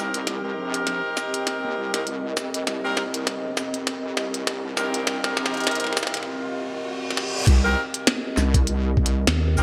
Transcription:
0.00 0.55 C2 medium
0.00 0.40 C4 medium
0.00 6.27 C4 medium
0.00 7.43 C4 medium
0.00 0.40 D#4 medium
0.00 0.40 G4 medium
0.00 6.27 G4 medium
0.00 7.43 G4 medium
0.00 0.40 A#4 medium
0.00 7.43 A#4 medium
0.00 4.07 D#5 medium
0.00 7.43 D#5 medium
0.00 riser medium
0.14 closed hi-hat medium
0.27 snare medium
0.27 closed hi-hat medium
0.44 1.90 C4 medium
0.44 1.90 D#4 medium
0.44 1.90 G4 medium
0.44 1.90 A#4 medium
0.57 0.85 A#1 loud
0.74 closed hi-hat medium
0.87 1.02 A#1 loud
0.87 snare medium
0.87 closed hi-hat medium
1.17 snare medium
1.17 shaker medium
1.34 closed hi-hat medium
1.47 snare medium
1.47 closed hi-hat medium
1.64 1.75 D#2 medium
1.77 2.35 C2 loud
1.94 2.04 C4 medium
1.94 2.04 D#4 medium
1.94 2.04 G4 medium
1.94 2.04 A#4 medium
1.94 snare medium
1.94 closed hi-hat medium
2.07 closed hi-hat medium
2.37 2.65 F2 loud
2.37 snare medium
2.37 shaker medium
2.54 closed hi-hat medium
2.67 2.95 C2 loud
2.67 snare medium
2.67 closed hi-hat medium
2.84 3.01 C4 medium
2.84 3.01 D#4 medium
2.84 3.01 G4 medium
2.84 3.01 A#4 loud
2.97 3.38 C2 loud
2.97 snare medium
3.14 closed hi-hat medium
3.27 snare medium
3.27 closed hi-hat medium
3.38 3.55 B1 loud
3.57 3.85 F2 loud
3.57 snare medium
3.57 shaker medium
3.74 closed hi-hat medium
3.87 4.15 F2 medium
3.87 6.27 F5 medium
3.87 snare medium
3.87 closed hi-hat medium
4.17 4.75 C2 loud
4.17 snare medium
4.34 closed hi-hat medium
4.47 snare medium
4.47 closed hi-hat medium
4.77 5.35 C2 loud
4.77 5.20 C4 medium
4.77 5.20 D#4 medium
4.77 5.20 G4 medium
4.77 5.20 A#4 medium
4.77 snare medium
4.77 shaker medium
4.94 closed hi-hat medium
5.07 snare medium
5.07 closed hi-hat medium
5.24 6.27 C4 medium
5.24 6.27 D#4 medium
5.24 6.27 G4 medium
5.24 6.27 A#4 medium
5.24 snare medium
5.37 5.65 A#1 loud
5.37 snare medium
5.46 snare medium
5.54 closed hi-hat soft
5.57 closed hi-hat soft
5.60 closed hi-hat soft
5.64 snare loud
5.64 closed hi-hat soft
5.67 5.82 A#1 loud
5.67 closed hi-hat medium
5.71 closed hi-hat medium
5.75 closed hi-hat medium
5.80 closed hi-hat medium
5.84 5.95 C2 medium
5.84 snare soft
5.87 snare soft
5.93 snare medium
5.97 snare medium
5.97 shaker medium
6.03 snare medium
6.07 snare medium
6.14 snare medium
6.14 closed hi-hat medium
6.17 snare soft
6.23 snare soft
6.27 reverse cymbal medium
7.11 snare medium
7.17 snare medium
7.47 7.75 C2 loud
7.47 9.63 C4 medium
7.47 9.63 G4 medium
7.47 9.63 A#4 medium
7.47 9.63 D#5 medium
7.47 kick loud
7.47 closed hi-hat medium
7.47 crash loud
7.65 7.81 C4 medium
7.65 7.81 D#4 medium
7.65 7.81 G4 medium
7.65 7.81 A#4 loud
7.94 closed hi-hat medium
8.07 snare loud
8.07 closed hi-hat medium
8.37 9.25 C2 medium
8.37 snare soft
8.37 shaker medium
8.54 kick loud
8.54 closed hi-hat medium
8.67 closed hi-hat medium
8.97 kick loud
9.06 closed hi-hat medium
9.27 9.55 D#2 medium
9.27 snare loud
9.27 closed hi-hat medium
9.57 9.63 C2 loud
9.57 9.63 C4 medium
9.57 9.63 D#4 medium
9.57 9.63 G4 medium
9.57 9.63 A#4 medium
9.57 shaker medium

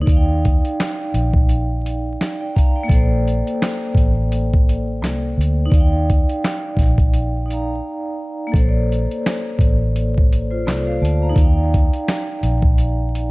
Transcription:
0.01 2.83 D#4 medium
0.06 0.59 D#2 medium
0.06 1.79 D5 medium
0.06 kick loud
0.06 closed hi-hat medium
0.12 1.82 F5 medium
0.16 1.85 G5 medium
0.45 kick medium
0.45 closed hi-hat medium
0.65 closed hi-hat soft
0.80 snare loud
0.80 clap medium
0.80 closed hi-hat medium
1.14 2.15 A#1 medium
1.14 closed hi-hat medium
1.34 kick medium
1.49 closed hi-hat medium
1.86 closed hi-hat medium
2.21 snare medium
2.21 clap medium
2.21 closed hi-hat medium
2.41 2.54 D5 medium
2.41 2.54 G5 medium
2.56 2.74 F5 medium
2.56 2.74 A#5 medium
2.56 kick medium
2.56 closed hi-hat medium
2.76 2.97 D5 medium
2.76 3.08 G5 medium
2.83 5.65 A#3 medium
2.88 3.41 A#1 medium
2.88 5.67 A4 medium
2.88 kick loud
2.88 closed hi-hat medium
2.94 5.70 C5 medium
2.99 5.69 D5 medium
3.28 closed hi-hat medium
3.47 closed hi-hat soft
3.62 snare loud
3.62 clap medium
3.62 closed hi-hat medium
3.95 5.02 A1 medium
3.95 kick medium
3.95 closed hi-hat medium
4.32 closed hi-hat medium
4.54 kick loud
4.69 closed hi-hat medium
5.02 5.34 C2 medium
5.02 snare medium
5.02 clap medium
5.02 closed hi-hat medium
5.37 5.69 D2 medium
5.37 closed hi-hat medium
5.65 7.41 D#4 medium
5.70 6.23 D#2 medium
5.70 7.44 D5 medium
5.70 kick loud
5.70 closed hi-hat medium
5.75 7.46 F5 medium
5.80 7.49 G5 medium
6.10 kick medium
6.10 closed hi-hat medium
6.29 closed hi-hat soft
6.44 snare loud
6.44 clap medium
6.44 closed hi-hat medium
6.77 7.79 A#1 medium
6.77 kick medium
6.77 closed hi-hat medium
6.81 snare soft
6.98 kick medium
6.98 closed hi-hat soft
7.14 closed hi-hat medium
7.46 8.53 D#4 medium
7.46 8.54 D5 medium
7.50 8.55 F5 soft
7.50 8.56 A#5 medium
7.50 closed hi-hat medium
8.47 10.94 A#3 medium
8.52 9.06 A#1 medium
8.52 10.26 A4 medium
8.52 kick loud
8.52 closed hi-hat medium
8.57 10.29 C5 medium
8.62 8.66 C#5 medium
8.69 10.35 D5 medium
8.92 closed hi-hat medium
9.11 closed hi-hat soft
9.26 snare loud
9.26 clap medium
9.26 closed hi-hat medium
9.59 10.67 A1 medium
9.59 kick medium
9.59 closed hi-hat medium
9.96 closed hi-hat medium
10.18 kick loud
10.33 closed hi-hat medium
10.51 10.65 F4 soft
10.51 10.65 C5 medium
10.66 10.99 C2 medium
10.66 10.85 A4 medium
10.66 10.85 D5 medium
10.66 snare medium
10.66 clap medium
10.66 closed hi-hat medium
10.87 11.01 C5 medium
10.87 11.01 F5 medium
11.02 11.34 D2 medium
11.02 11.21 D5 medium
11.02 11.21 A5 medium
11.02 closed hi-hat medium
11.22 11.39 F5 soft
11.22 11.55 A#5 medium
11.29 13.30 D#4 medium
11.35 11.88 D#2 loud
11.35 13.30 D5 medium
11.35 kick loud
11.35 closed hi-hat medium
11.40 13.30 F5 medium
11.45 13.30 G5 medium
11.74 kick medium
11.74 closed hi-hat medium
11.93 closed hi-hat soft
12.08 snare loud
12.08 clap medium
12.08 closed hi-hat medium
12.43 13.30 A#1 medium
12.43 closed hi-hat medium
12.62 kick medium
12.78 closed hi-hat medium
13.15 closed hi-hat medium

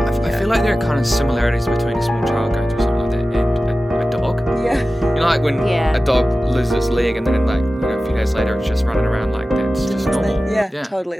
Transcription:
0.00 0.21 G#1 medium
0.00 0.55 A#2 medium
0.00 0.55 A#3 medium
0.00 0.55 F4 medium
0.00 0.55 G#4 medium
0.00 2.80 C5 medium
0.00 0.56 D5 medium
0.27 0.49 A1 medium
0.54 0.77 A#1 medium
0.54 1.34 A#2 medium
0.54 1.05 A#3 medium
0.54 1.05 F4 medium
0.54 1.06 G#4 medium
0.54 1.06 D5 medium
0.82 1.05 A#1 medium
1.10 1.33 A#1 medium
1.10 1.61 A#3 medium
1.10 1.62 F4 medium
1.10 1.62 G#4 medium
1.10 1.62 D5 medium
1.39 1.61 A#1 medium
1.67 1.89 A#1 medium
1.67 2.17 A#3 medium
1.67 2.17 F4 medium
1.67 2.17 G#4 medium
1.67 2.17 D5 medium
1.94 2.17 A#1 medium
1.94 2.07 A#5 medium
2.08 2.21 G#5 medium
2.22 2.45 G#1 medium
2.22 2.73 A#3 medium
2.22 2.73 F4 medium
2.22 2.73 G#4 medium
2.22 2.29 C#5 medium
2.22 2.48 G5 medium
2.30 2.77 D5 medium
2.50 2.73 A1 medium
2.50 2.76 F5 medium
2.78 3.01 A#1 medium
2.78 3.58 A#2 medium
2.78 3.29 A#3 medium
2.78 3.29 F4 medium
2.78 3.29 G4 medium
2.78 3.29 D#5 medium
3.06 3.29 A#1 medium
3.34 3.57 A#1 medium
3.34 3.85 A#3 medium
3.34 3.85 F4 medium
3.34 3.85 G4 medium
3.34 3.85 D#5 medium
3.62 3.85 A#1 medium
3.90 4.13 A#1 medium
3.90 4.41 A#3 medium
3.90 4.41 F4 medium
3.90 4.41 G4 medium
3.90 4.41 D#5 medium
4.18 4.41 A#1 medium
4.46 4.69 G1 medium
4.46 4.97 A#3 medium
4.46 4.97 F4 medium
4.46 4.97 G4 medium
4.46 4.98 D#5 medium
4.74 4.97 A1 medium
5.02 5.25 A#1 medium
5.02 5.82 A#2 medium
5.02 5.53 A#3 medium
5.02 5.53 F4 medium
5.02 5.53 G4 medium
5.02 5.53 D#5 medium
5.30 5.53 A#1 medium
5.58 5.81 A#1 medium
5.58 6.09 A#3 medium
5.58 6.09 F4 medium
5.58 6.09 G4 medium
5.58 6.09 D#5 medium
5.85 6.09 A#1 medium
6.14 6.37 A#1 medium
6.14 6.65 A#3 medium
6.14 6.65 F4 medium
6.14 6.65 G4 medium
6.14 6.65 D#5 medium
6.42 6.65 A#1 medium
6.70 6.93 G#1 medium
6.70 7.21 A#3 medium
6.70 7.21 F4 medium
6.70 7.21 G4 medium
6.70 7.21 A#4 medium
6.98 7.21 B1 medium
7.26 7.49 C2 medium
7.26 8.06 C3 medium
7.26 7.77 A#3 medium
7.26 7.77 D#4 medium
7.26 7.77 G4 medium
7.26 7.77 C5 medium
7.54 7.77 C2 medium
7.82 8.05 C2 medium
7.82 8.33 A#3 medium
7.82 8.33 D#4 medium
7.82 8.33 G4 medium
7.82 8.33 C5 medium
8.10 8.33 C2 medium
8.37 8.61 C2 medium
8.37 8.88 A#3 medium
8.37 8.89 D#4 medium
8.37 8.89 G4 medium
8.37 8.89 C5 medium
8.66 8.89 C2 medium
8.94 9.17 A#1 medium
8.94 9.45 A#3 medium
8.94 9.45 D#4 medium
8.94 9.45 G4 medium
8.94 9.45 C5 medium
9.22 9.45 B1 medium
9.50 9.73 C2 medium
9.50 10.30 C3 medium
9.50 10.01 A#3 medium
9.50 10.01 D#4 medium
9.50 10.01 G4 medium
9.50 10.01 C5 medium
9.78 10.01 C2 medium
10.05 10.29 C2 medium
10.05 10.57 A#3 medium
10.05 10.57 D#4 medium
10.05 10.57 G4 medium
10.05 10.57 D5 medium
10.35 10.57 C2 medium

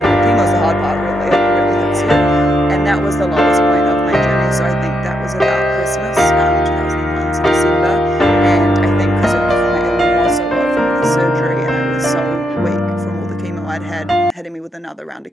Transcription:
0.04 2.05 G1 medium
0.04 2.05 G2 medium
0.04 0.93 D4 medium
0.04 0.93 F4 medium
0.04 0.93 G4 medium
0.04 0.94 A#4 medium
0.04 0.94 F5 medium
1.31 1.99 D4 medium
1.31 1.99 F4 medium
1.31 1.99 G4 medium
1.31 1.99 A#4 medium
1.31 2.00 F5 medium
2.08 4.09 D2 medium
2.08 4.09 D3 medium
2.08 2.97 D4 medium
2.08 2.98 F4 medium
2.08 2.98 A4 medium
2.08 2.98 C5 medium
2.08 2.98 F5 loud
3.36 4.03 D4 medium
3.36 4.04 F4 medium
3.36 4.04 A4 medium
3.36 4.04 C5 medium
3.36 4.04 F5 medium
4.13 6.13 C2 medium
4.13 6.13 C3 medium
4.13 5.02 G4 medium
4.13 5.02 C5 medium
4.13 5.03 D#5 loud
5.40 6.07 G4 medium
5.40 6.08 C5 medium
5.40 6.08 D#5 loud
6.17 8.17 D#2 medium
6.17 8.17 D#3 medium
6.17 7.06 D#4 medium
6.17 7.06 F4 medium
6.17 7.06 G4 medium
6.17 7.06 A#4 medium
6.17 7.07 F5 loud
7.44 8.11 D#4 medium
7.44 8.12 F4 medium
7.44 8.12 G4 medium
7.44 8.12 A#4 medium
7.44 8.12 F5 medium
8.20 9.19 G1 medium
8.20 9.19 G2 medium
8.20 9.10 D4 medium
8.20 9.10 F4 medium
8.20 9.10 G4 medium
8.20 8.28 A4 medium
8.20 9.11 F5 loud
8.28 9.13 A#4 medium
9.23 10.22 A#1 medium
9.23 10.22 A#2 medium
9.23 9.45 F4 medium
9.23 9.46 A#4 medium
9.23 9.46 D#5 loud
9.49 10.00 F4 medium
9.49 10.16 A#4 medium
9.49 10.17 D5 loud
9.99 10.24 F4 medium
9.99 10.26 F5 loud
10.25 10.50 D4 medium
10.25 10.49 D5 medium
10.51 10.76 C4 medium
10.51 10.77 C5 medium
10.77 10.84 A#3 medium
10.77 10.82 A#4 medium
11.02 12.26 C3 soft
11.02 12.26 D#3 soft
11.02 11.64 A#3 medium
11.02 11.70 A#4 medium
11.68 12.03 C4 medium
11.68 12.06 C5 medium
12.04 13.54 D4 medium
12.04 13.54 D5 medium
12.56 13.29 G2 medium
12.56 13.29 F3 soft
12.56 13.29 A#3 medium
14.09 14.30 F4 medium
14.09 14.30 F5 medium

